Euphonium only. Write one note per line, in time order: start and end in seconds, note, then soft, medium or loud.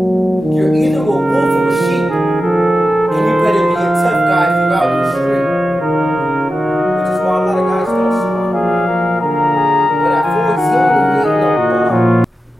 0.00 0.40 F#3 medium
0.42 1.08 D#3 medium
1.09 1.75 C#3 medium
1.77 2.09 F3 medium
2.10 2.42 D#3 medium
2.43 2.85 F3 medium
3.10 3.44 D#3 medium
3.42 3.77 F3 medium
3.78 4.11 F3 medium
4.11 4.45 D#3 medium
4.46 4.79 F3 medium
4.80 5.12 C3 medium
5.13 5.48 C#3 medium
5.47 5.82 F3 medium
5.82 6.16 D#3 medium
6.17 6.51 C#3 medium
6.51 6.83 D#3 medium
6.85 7.19 F#3 medium
7.20 7.86 F#3 medium
7.88 8.20 A#3 medium
8.21 8.57 F#3 medium
8.55 9.22 F3 medium
9.22 9.89 D3 medium
9.90 10.23 D3 medium
10.24 10.58 F3 medium
10.57 10.90 D#3 medium
10.90 11.22 C#3 medium
11.23 11.59 D#3 medium
11.57 11.90 A#2 medium
11.91 12.25 F3 medium